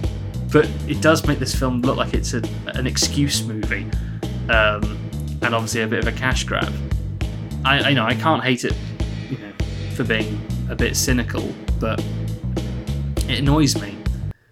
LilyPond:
<<
  \new Staff \with { instrumentName = "Picked electric bass" } { \clef bass \time 4/4 \key g \lydian \tempo 4 = 101 g,,8 b,,8 d,8 g,8 g,,8 a,,8 b,,8 a,,8~ | a,,8 cis,8 e,8 a,8 a,8 a,,8 b,,8 g,,8 | a,,8 d,8 a,8 a,8 a,,8 b,,8 cis,8 g,,8 | a,,8 d,8 a,8 a,8 r8 a,,8 a,,8 r8 |
g,,8. a,,8. b,,8 fis,,8 g,,8. r16 a,,16 g,,16 | a,,8. b,,8. cis,8 g,,8 a,,8. r16 b,,16 g,,16 | }
  \new DrumStaff \with { instrumentName = "Drums" } \drummode { \time 4/4 <hh bd sn>8 hh16 hh16 <hh sn>16 hh16 <hh sn>8 <hh bd sn>8 <hh bd>8 <hh sn>8 <hh bd>8 | <hh sn>8 hh16 hh16 <hh sn>8 hh8 <hh bd sn>8 <hh bd>8 <hh sn>8 <hh bd>8 | <hh bd sn>8 hh16 hh16 <hh sn>16 hh16 hh8 <hh bd sn>8 <hh bd>8 <hh sn>8 <hh bd>8 | <hh bd sn>8 hh16 hh16 <hh sn>8 <hh sn>8 r8 <cymc bd sn>8 <cymc bd sn>4 |
<cymc bd sn>8 hh16 hh16 <hh sn>8 hh8 <hh bd sn>8 <hh bd>8 <hh sn>8 <hh bd>8 | <hh sn>8 hh8 <hh sn>8 <hh sn>8 <hh bd sn>8 <hh bd>8 <hh sn>8 <hh bd>8 | }
>>